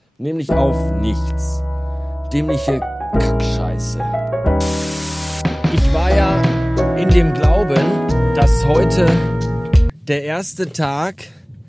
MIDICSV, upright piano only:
0, 0, Header, 1, 2, 480
1, 0, Start_track
1, 0, Key_signature, 4, "minor"
1, 0, Tempo, 659341
1, 368, Time_signature, 4, 2, 24, 8
1, 7204, End_track
2, 0, Start_track
2, 0, Title_t, "Upright piano"
2, 0, Program_c, 0, 0
2, 356, Note_on_c, 0, 52, 62
2, 364, Note_on_c, 0, 61, 53
2, 369, Note_on_c, 0, 63, 54
2, 375, Note_on_c, 0, 71, 71
2, 1808, Note_on_c, 0, 73, 59
2, 1941, Note_off_c, 0, 73, 0
2, 1951, Note_on_c, 0, 75, 54
2, 2044, Note_off_c, 0, 75, 0
2, 2051, Note_on_c, 0, 78, 60
2, 2182, Note_off_c, 0, 78, 0
2, 2187, Note_on_c, 0, 80, 52
2, 2252, Note_off_c, 0, 52, 0
2, 2256, Note_off_c, 0, 61, 0
2, 2259, Note_off_c, 0, 63, 0
2, 2262, Note_off_c, 0, 71, 0
2, 2277, Note_on_c, 0, 56, 61
2, 2284, Note_on_c, 0, 61, 56
2, 2291, Note_on_c, 0, 64, 54
2, 2301, Note_on_c, 0, 70, 68
2, 2415, Note_off_c, 0, 80, 0
2, 2910, Note_on_c, 0, 80, 58
2, 3004, Note_off_c, 0, 80, 0
2, 3009, Note_on_c, 0, 76, 61
2, 3141, Note_off_c, 0, 76, 0
2, 3148, Note_on_c, 0, 73, 61
2, 3223, Note_off_c, 0, 56, 0
2, 3226, Note_off_c, 0, 61, 0
2, 3230, Note_off_c, 0, 64, 0
2, 3235, Note_off_c, 0, 70, 0
2, 3235, Note_on_c, 0, 55, 69
2, 3242, Note_on_c, 0, 61, 63
2, 3249, Note_on_c, 0, 63, 61
2, 3255, Note_on_c, 0, 71, 71
2, 3376, Note_off_c, 0, 73, 0
2, 4182, Note_off_c, 0, 55, 0
2, 4185, Note_off_c, 0, 61, 0
2, 4189, Note_off_c, 0, 63, 0
2, 4192, Note_off_c, 0, 71, 0
2, 4440, Note_on_c, 0, 52, 58
2, 4443, Note_on_c, 0, 61, 56
2, 4449, Note_on_c, 0, 75, 57
2, 4453, Note_on_c, 0, 71, 68
2, 4916, Note_off_c, 0, 52, 0
2, 4922, Note_off_c, 0, 61, 0
2, 4927, Note_on_c, 0, 52, 61
2, 4933, Note_on_c, 0, 61, 54
2, 4934, Note_on_c, 0, 63, 59
2, 4937, Note_on_c, 0, 73, 69
2, 5128, Note_off_c, 0, 75, 0
2, 5130, Note_off_c, 0, 71, 0
2, 5607, Note_off_c, 0, 52, 0
2, 5610, Note_off_c, 0, 61, 0
2, 5611, Note_off_c, 0, 63, 0
2, 5612, Note_off_c, 0, 73, 0
2, 5646, Note_on_c, 0, 52, 60
2, 5649, Note_on_c, 0, 61, 55
2, 5652, Note_on_c, 0, 63, 55
2, 5656, Note_on_c, 0, 59, 66
2, 6127, Note_off_c, 0, 52, 0
2, 6128, Note_off_c, 0, 61, 0
2, 6130, Note_off_c, 0, 63, 0
2, 6131, Note_off_c, 0, 59, 0
2, 6363, Note_on_c, 0, 52, 59
2, 6368, Note_on_c, 0, 61, 55
2, 6369, Note_on_c, 0, 58, 53
2, 6373, Note_on_c, 0, 68, 65
2, 7045, Note_off_c, 0, 52, 0
2, 7048, Note_off_c, 0, 58, 0
2, 7048, Note_off_c, 0, 61, 0
2, 7050, Note_off_c, 0, 68, 0
2, 7204, End_track
0, 0, End_of_file